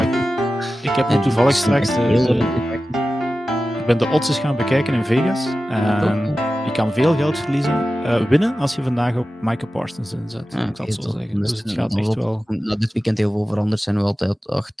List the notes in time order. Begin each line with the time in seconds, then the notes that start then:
Already playing: C3 E4 E5
0.13 F4
0.38 A#2 G4
0.87 A2 A4 F5
1.13 G4
1.38 G2 F4 G5
1.63 E4
1.88 F2 D4 A5
2.41 E2 E4
2.94 C3 G4 F5
3.21 F4
3.48 A#2 E4 G5
3.74 D4
4.03 A2 C4
4.31 D4
4.60 G2 E4
4.88 F4
5.17 C3 G4 E5
5.46 F4
5.77 A#2 E4
6.06 D4
6.37 A2 C4 E5
6.68 D4
7.00 G2 E4
7.32 F4
7.64 F2 F3 A3 A4 F5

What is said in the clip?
Ja, ik, ik, heb nu toevallig straks de, de, ik ben de odds gaan bekijken in Vegas. En je kan veel geld verliezen, uh, winnen als je vandaag op Michael Parsons inzet. Ja, ik zal het zo zeggen. Dus het gaat echt wel. Na dit weekend heel veel veranderd zijn we altijd acht.